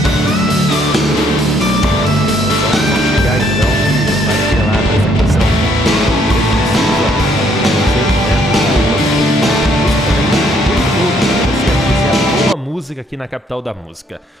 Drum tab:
HH |o-o-o-o-o-o-o-o-|o-o-o-o-o-o-o-o-|o-o-o-o---------|o---o---o---o---|
SD |--------o-------|--------o-o-----|----------------|----o-------o---|
T2 |----------------|----------------|------------o---|----------------|
FT |----------------|----------------|---------------o|----------------|
BD |o---------------|o-----------o---|o-------o-oo--o-|o-----o-o-o----o|

HH |o---o---o---o---|o---o---o---o---|o---o---o---o---|
SD |----o-------o---|----o-------o---|----o-------o-oo|
T2 |----------------|----------------|----------------|
FT |----------------|----------------|----------------|
BD |o-----o-o-o---o-|------o-o-o----o|o-----o-o-o-----|